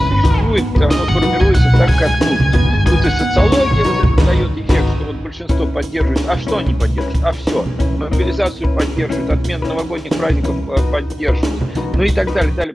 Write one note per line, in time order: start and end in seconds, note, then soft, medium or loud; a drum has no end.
0.00 0.39 B4 medium
0.11 0.21 G1 medium
0.11 0.20 C#4 medium
0.11 muted hollow-body jazz guitar stroke soft
0.24 0.49 G#1 loud
0.24 0.43 D#4 medium
0.24 0.43 F#4 medium
0.24 0.44 B4 medium
0.24 kick loud
0.24 closed hi-hat medium
0.44 muted clean electric guitar stroke soft
0.57 0.69 B3 medium
0.57 muted hollow-body jazz guitar stroke soft
0.57 closed hi-hat medium
0.57 muted conga soft
0.75 0.87 F#1 loud
0.75 0.85 G#3 medium
0.75 0.88 D#4 medium
0.75 0.88 F#4 medium
0.75 0.87 B4 medium
0.75 kick loud
0.90 1.08 D#5 medium
0.90 snare loud
0.90 closed hi-hat medium
0.90 muted conga soft
1.08 1.20 G#1 medium
1.08 1.40 F#5 loud
1.08 muted hollow-body jazz guitar stroke soft
1.08 low conga medium
1.22 1.36 F#3 medium
1.22 1.41 D#4 medium
1.22 1.41 F#4 medium
1.22 1.40 B4 medium
1.22 closed hi-hat medium
1.22 muted conga soft
1.41 1.52 G#1 loud
1.41 1.46 G#5 loud
1.41 muted hollow-body jazz guitar stroke soft
1.41 kick medium
1.54 1.80 B1 medium
1.54 1.86 F#5 loud
1.54 muted hollow-body jazz guitar stroke soft
1.54 kick medium
1.54 closed hi-hat medium
1.74 1.84 G#3 medium
1.74 1.87 D#4 medium
1.74 1.87 F#4 medium
1.74 1.88 B4 medium
1.74 snare soft
1.88 2.83 G#5 loud
1.88 muted hollow-body jazz guitar stroke soft
1.88 muted clean electric guitar stroke soft
1.88 kick loud
1.88 open hi-hat medium
1.88 high conga medium
2.06 2.16 G#3 medium
2.06 muted hollow-body jazz guitar stroke soft
2.06 snare soft
2.06 closed hi-hat soft
2.20 muted hollow-body jazz guitar stroke soft
2.20 muted clean electric guitar stroke soft
2.20 snare loud
2.20 closed hi-hat medium
2.20 muted conga soft
2.20 high conga medium
2.40 2.51 C#2 medium
2.40 low conga medium
2.53 2.67 F#1 medium
2.53 2.66 B3 medium
2.53 2.69 D#4 medium
2.53 2.69 F#4 medium
2.53 2.69 B4 medium
2.53 kick medium
2.53 closed hi-hat medium
2.53 high conga medium
2.72 2.84 G1 medium
2.72 2.82 G#3 medium
2.72 muted hollow-body jazz guitar stroke soft
2.86 3.11 G#1 loud
2.86 3.05 D#4 medium
2.86 3.06 F#4 loud
2.86 3.06 B4 medium
2.86 3.04 G#5 loud
2.86 kick loud
2.86 closed hi-hat medium
3.04 3.39 F#5 medium
3.04 muted clean electric guitar stroke soft
3.04 closed hi-hat medium
3.19 3.32 B3 loud
3.19 muted hollow-body jazz guitar stroke soft
3.19 closed hi-hat medium
3.19 muted conga soft
3.38 3.49 F#1 loud
3.38 3.47 G#3 medium
3.38 3.51 D#4 medium
3.38 3.50 F#4 medium
3.38 3.50 B4 medium
3.38 4.00 C#5 medium
3.38 kick medium
3.52 snare loud
3.52 closed hi-hat medium
3.70 3.82 G#1 medium
3.70 muted hollow-body jazz guitar stroke medium
3.70 low conga medium
3.84 3.97 F#3 medium
3.84 4.04 D#4 medium
3.84 4.04 F#4 medium
3.84 4.03 B4 medium
3.84 snare soft
3.84 closed hi-hat medium
3.84 muted conga soft
4.03 4.14 G#1 medium
4.03 muted hollow-body jazz guitar stroke medium
4.03 kick loud
4.03 low conga medium
4.18 4.41 G#1 loud
4.18 4.42 D#4 loud
4.18 4.42 F#4 loud
4.18 4.41 B4 loud
4.18 kick loud
4.18 snare loud
4.18 crash medium
4.69 4.91 G#1 loud
4.69 4.93 D#4 loud
4.69 4.92 F#4 loud
4.69 4.92 B4 loud
4.69 kick loud
4.69 snare medium
4.69 crash medium
5.49 5.68 C#4 medium
5.49 5.68 E4 medium
5.49 5.69 B4 medium
5.49 kick loud
5.49 closed hi-hat medium
5.82 muted hollow-body jazz guitar stroke soft
5.82 closed hi-hat medium
5.82 muted conga soft
6.00 6.13 C#4 soft
6.00 6.13 E4 soft
6.00 6.12 B4 medium
6.00 kick medium
6.16 snare medium
6.16 closed hi-hat medium
6.16 muted conga soft
6.33 muted hollow-body jazz guitar stroke soft
6.33 low conga medium
6.47 6.66 C#4 medium
6.47 6.66 E4 medium
6.47 6.65 B4 medium
6.47 closed hi-hat medium
6.47 high conga medium
6.66 muted hollow-body jazz guitar stroke soft
6.66 kick medium
6.66 low conga medium
6.80 muted hollow-body jazz guitar stroke soft
6.80 kick medium
6.80 closed hi-hat medium
6.80 muted conga soft
6.98 7.12 C#4 medium
6.98 7.13 E4 medium
6.98 7.13 B4 medium
6.98 snare soft
7.15 kick medium
7.15 closed hi-hat medium
7.15 muted conga soft
7.15 high conga medium
7.32 muted hollow-body jazz guitar stroke soft
7.32 snare soft
7.32 closed hi-hat soft
7.47 muted hollow-body jazz guitar stroke soft
7.47 snare loud
7.47 closed hi-hat medium
7.47 muted conga soft
7.47 high conga medium
7.66 low conga medium
7.79 7.94 C#4 medium
7.79 7.95 E4 medium
7.79 7.95 B4 medium
7.79 kick medium
7.79 closed hi-hat medium
7.79 muted conga soft
7.79 high conga medium
7.98 muted hollow-body jazz guitar stroke soft
8.12 8.34 C#4 medium
8.12 8.34 E4 medium
8.12 8.34 B4 medium
8.12 kick loud
8.12 closed hi-hat medium
8.46 muted hollow-body jazz guitar stroke soft
8.46 closed hi-hat medium
8.46 muted conga soft
8.64 8.76 C#4 medium
8.64 8.76 E4 medium
8.64 8.75 B4 medium
8.64 kick medium
8.79 snare loud
8.79 closed hi-hat medium
8.79 muted conga soft
8.97 muted hollow-body jazz guitar stroke soft
8.97 low conga medium
9.10 9.29 C#4 medium
9.10 9.30 E4 medium
9.10 9.28 B4 medium
9.10 closed hi-hat medium
9.10 muted conga soft
9.10 high conga medium
9.29 muted hollow-body jazz guitar stroke soft
9.29 kick medium
9.29 low conga medium
9.44 muted hollow-body jazz guitar stroke soft
9.44 closed hi-hat medium
9.62 9.76 C#4 medium
9.62 9.77 E4 medium
9.62 9.77 B4 medium
9.62 snare soft
9.78 muted hollow-body jazz guitar stroke soft
9.78 closed hi-hat medium
9.78 high conga medium
9.97 muted hollow-body jazz guitar stroke soft
9.97 snare soft
10.11 muted hollow-body jazz guitar stroke soft
10.11 snare loud
10.11 closed hi-hat medium
10.11 muted conga soft
10.11 high conga medium
10.29 kick medium
10.29 low conga medium
10.44 10.58 C#4 medium
10.44 10.59 E4 medium
10.44 10.59 B4 medium
10.44 closed hi-hat medium
10.44 muted conga soft
10.44 high conga medium
10.63 muted hollow-body jazz guitar stroke soft
10.77 10.95 D#4 medium
10.77 10.96 F#4 medium
10.77 10.96 B4 loud
10.77 kick loud
10.77 closed hi-hat medium
10.77 muted conga soft
11.10 muted hollow-body jazz guitar stroke soft
11.10 closed hi-hat medium
11.28 11.41 D#4 soft
11.28 11.40 F#4 medium
11.28 11.39 B4 medium
11.28 kick medium
11.43 snare loud
11.43 closed hi-hat medium
11.61 muted hollow-body jazz guitar stroke soft
11.61 low conga medium
11.75 11.94 D#4 medium
11.75 11.94 F#4 medium
11.75 11.93 B4 medium
11.75 closed hi-hat medium
11.75 muted conga soft
11.75 high conga medium
11.94 muted hollow-body jazz guitar stroke medium
11.94 kick medium
11.94 low conga medium
12.08 muted hollow-body jazz guitar stroke soft
12.08 kick medium
12.08 closed hi-hat medium
12.27 12.41 D#4 medium
12.27 12.42 F#4 medium
12.27 12.41 B4 medium
12.27 snare soft
12.41 muted hollow-body jazz guitar stroke soft
12.41 kick medium
12.41 closed hi-hat medium
12.41 muted conga soft
12.41 high conga medium
12.60 muted hollow-body jazz guitar stroke soft
12.60 snare soft